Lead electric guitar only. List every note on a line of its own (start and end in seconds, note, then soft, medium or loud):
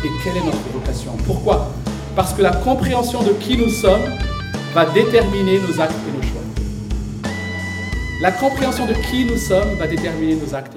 0.00 0.51 B4 medium
3.53 3.86 D6 medium
3.89 4.04 B5 medium
4.06 4.21 G5 medium
4.23 4.38 D5 loud
4.40 4.55 G5 medium
4.56 4.71 D5 loud
4.73 4.88 D5 medium
4.88 5.04 B4 medium
5.05 5.21 D5 medium
5.21 5.88 B4 loud
7.24 8.57 B5 loud
8.60 8.77 F#5 medium
8.77 8.96 G#5 loud
8.96 10.54 B5 loud